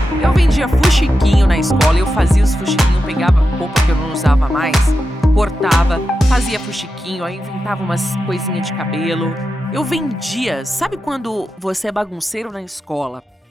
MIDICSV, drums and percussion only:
0, 0, Header, 1, 2, 480
1, 0, Start_track
1, 0, Key_signature, -3, "minor"
1, 0, Tempo, 487805
1, 350, Time_signature, 4, 2, 24, 8
1, 11390, End_track
2, 0, Start_track
2, 0, Title_t, "Drums"
2, 351, Note_on_c, 9, 36, 115
2, 449, Note_off_c, 9, 36, 0
2, 831, Note_on_c, 9, 36, 119
2, 831, Note_on_c, 9, 39, 124
2, 929, Note_off_c, 9, 36, 0
2, 929, Note_off_c, 9, 39, 0
2, 1311, Note_on_c, 9, 36, 118
2, 1409, Note_off_c, 9, 36, 0
2, 1791, Note_on_c, 9, 36, 120
2, 1791, Note_on_c, 9, 39, 127
2, 1889, Note_off_c, 9, 36, 0
2, 1889, Note_off_c, 9, 39, 0
2, 2271, Note_on_c, 9, 36, 118
2, 2369, Note_off_c, 9, 36, 0
2, 2751, Note_on_c, 9, 36, 118
2, 2751, Note_on_c, 9, 39, 116
2, 2849, Note_off_c, 9, 36, 0
2, 2850, Note_off_c, 9, 39, 0
2, 3231, Note_on_c, 9, 36, 118
2, 3329, Note_off_c, 9, 36, 0
2, 3711, Note_on_c, 9, 36, 120
2, 3711, Note_on_c, 9, 39, 126
2, 3809, Note_off_c, 9, 36, 0
2, 3809, Note_off_c, 9, 39, 0
2, 4190, Note_on_c, 9, 36, 113
2, 4289, Note_off_c, 9, 36, 0
2, 4671, Note_on_c, 9, 36, 118
2, 4671, Note_on_c, 9, 39, 110
2, 4769, Note_off_c, 9, 36, 0
2, 4769, Note_off_c, 9, 39, 0
2, 5151, Note_on_c, 9, 36, 116
2, 5249, Note_off_c, 9, 36, 0
2, 5631, Note_on_c, 9, 36, 116
2, 5631, Note_on_c, 9, 39, 115
2, 5729, Note_off_c, 9, 36, 0
2, 5729, Note_off_c, 9, 39, 0
2, 6111, Note_on_c, 9, 36, 107
2, 6111, Note_on_c, 9, 49, 85
2, 6209, Note_off_c, 9, 36, 0
2, 6209, Note_off_c, 9, 49, 0
2, 11390, End_track
0, 0, End_of_file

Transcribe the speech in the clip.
Eu vendia fuxiquinho na escola, eu fazia os fuxiquinhos, pegava roupa que eu não usava mais, cortava, fazia fuxiquinho, aí inventava umas coisinhas de cabelo. Eu vendia. Sabe quando você é bagunceiro na escola?